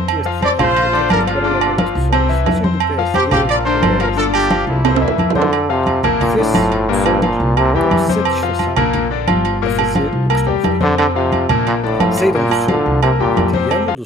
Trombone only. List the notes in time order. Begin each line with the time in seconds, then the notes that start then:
5.36 D3
5.70 C3
6.22 A#2
6.38 A2
6.90 G2
7.24 A#2
7.58 C3
7.74 E3
10.83 D3
10.99 D3
11.16 C3
11.67 A#2
11.84 A2
12.35 A#2
12.69 D3
13.03 C3
13.21 A#2